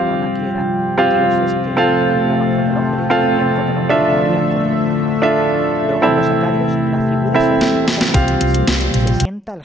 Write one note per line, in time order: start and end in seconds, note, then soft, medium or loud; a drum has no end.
0.00 3.85 C3 medium
0.00 5.98 F3 medium
0.00 1.75 G3 medium
0.00 0.34 C4 medium
0.00 0.35 F4 medium
0.00 3.86 F4 medium
0.00 0.35 G4 medium
0.00 0.35 F5 medium
0.98 1.50 C4 medium
0.98 1.50 F4 medium
0.98 1.50 G4 medium
0.98 1.50 F5 medium
1.77 3.87 A3 medium
1.77 2.47 C4 medium
1.77 2.47 F4 medium
1.77 2.47 A4 medium
1.77 2.47 F5 medium
3.10 3.62 C4 medium
3.10 3.62 F4 medium
3.10 3.63 A4 medium
3.10 3.63 F5 medium
3.89 6.00 D3 medium
3.89 8.10 A3 medium
3.89 4.59 D4 medium
3.89 4.59 F4 medium
3.89 4.60 A4 medium
3.89 8.10 E5 medium
3.89 4.60 E5 medium
5.22 5.74 D4 medium
5.22 5.75 F4 medium
5.22 5.75 A4 medium
5.22 5.75 E5 medium
6.02 9.25 C3 medium
6.02 8.13 E3 medium
6.02 6.72 C4 medium
6.02 6.72 E4 medium
6.02 6.72 A4 medium
6.02 6.72 E5 medium
7.34 7.87 C4 medium
7.34 7.87 E4 medium
7.34 7.87 A4 medium
7.34 7.87 E5 medium
7.61 snare medium
7.88 snare medium
8.01 snare medium
8.14 8.34 C2 medium
8.14 8.84 C4 medium
8.14 8.84 F4 medium
8.14 8.84 G4 medium
8.14 8.84 F5 medium
8.14 kick loud
8.14 closed hi-hat medium
8.28 closed hi-hat soft
8.41 8.60 C2 medium
8.41 closed hi-hat medium
8.54 closed hi-hat medium
8.68 8.87 C2 medium
8.68 snare medium
8.68 closed hi-hat medium
8.81 closed hi-hat soft
8.94 9.13 A#1 medium
8.94 closed hi-hat medium
9.07 closed hi-hat soft
9.20 9.25 C2 medium
9.20 closed hi-hat medium